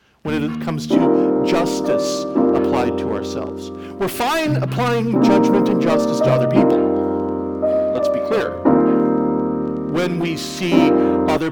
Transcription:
0.25 upright bass D#2
0.90 grand piano G3 C4
0.95 grand piano D#4 F4
1.01 grand piano A#4
1.30 grand piano C5
1.84 grand piano D5
2.35 upright bass F2, grand piano G3 C4 D#4 F4 A#4
4.13 muted upright bass stroke
4.45 upright bass C2
5.13 grand piano G3 C4
5.19 grand piano A#3 D#4
5.24 grand piano A#4
5.52 grand piano C5
5.87 grand piano D5
6.21 upright bass C3, grand piano D#5
6.55 upright bass F2, grand piano G3 C4 D#4 F4 A#4
7.62 grand piano D#5
7.97 grand piano D5
8.32 upright bass F2, grand piano C5
8.65 upright bass D#2, grand piano G3 C4 D#4 F4 A#4
10.71 upright bass F2, grand piano G3 C4
10.76 grand piano D#4 F4
10.82 grand piano A#4

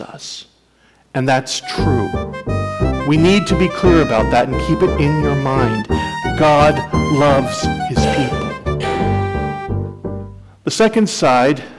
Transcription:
1.63 bandoneon F#5
1.78 upright piano G1 G2 D3 G3 A#3 G4, double bass G1, bandoneon G5
2.13 double bass D2, upright piano D2 D3 G3 A#3 G4, bandoneon D5
2.33 bandoneon C5
2.46 upright piano G1 G2 D3 G3 A#3 G4, double bass G1, bandoneon D#5
2.80 double bass C2, upright piano C2 C3 E3 G3 C4 G4, bandoneon E5
2.92 bandoneon D5
2.99 bandoneon C5
3.15 double bass G1, upright piano G1 G2 E3 G3 C4 G4, bandoneon E5
3.49 double bass C2, upright piano C2 C3 E3 G3 C4 G4, bandoneon C5
3.69 bandoneon D5
3.84 double bass C2, upright piano C2 C3 D#3 A3 C4 A4, bandoneon D#5
4.18 upright piano C2 C3 D#3 A3 C4 A4, double bass C2, bandoneon A#4
4.35 bandoneon A4
4.51 upright piano C2 C3 D#3 A3 C4 A4, double bass C2, bandoneon C5
4.69 double bass C2
4.74 upright piano B1
4.79 upright piano C2
4.83 upright piano C#2 D2 D3 G3 A#3 G4, double bass D2, bandoneon D5
4.96 bandoneon C5
5.05 bandoneon A#4
5.20 double bass D2, upright piano D2 D3 F#3 A3 F#4, violin D5, bandoneon D5
5.55 double bass A1, upright piano A1 A2 D3 F#3 A3 F#4, violin A4, bandoneon A4
5.73 violin A5, bandoneon A5
5.89 double bass D#2, upright piano D#2 D#3 G3 A#3 G4, violin A#5, bandoneon A#5
6.24 upright piano A#1 A#2 D#3 G3 A#3 G4, double bass A#1, bandoneon F#5, violin F#5
6.41 violin D#5, bandoneon D#5
6.59 double bass D#2, upright piano D#2 D#3 G3 A#3 G4, violin G5, bandoneon G5
6.76 violin A#5, bandoneon A#5
6.93 upright piano D#2 D#3 G3 C4 G4, double bass D#2, violin C6, bandoneon C6
7.27 upright piano D#2 D#3 G3 C4 G4, double bass D#2, violin G5, bandoneon G5
7.45 violin D#5, bandoneon D#5
7.62 upright piano D#2 D#3 G3 C4 G4, double bass D#2, violin G5, bandoneon G5
7.79 bandoneon F#5, violin F#5
7.96 double bass D2, upright piano D2 D3 G3 A#3 G4, bandoneon G5, violin G5
8.30 upright piano D2 D3 G3 A#3 G4, double bass D2, violin D5, bandoneon D5
8.49 violin C5, bandoneon C5
8.65 double bass D2, upright piano D2 D3 F#3 A3 F#4, bandoneon D5, violin D5
8.83 double bass F1, bandoneon G4, violin G4
8.87 upright piano E2
8.91 upright piano F2 F#2
9.00 double bass G1, upright piano G1 G2 D3 G3 A#3 G4
9.34 upright piano D2 D3 G3 A#3 G4, double bass D2
9.69 double bass G1, upright piano G1 G2 D3 G3 A#3 G4
10.04 double bass G1, upright piano G2 A#3 D4 G4

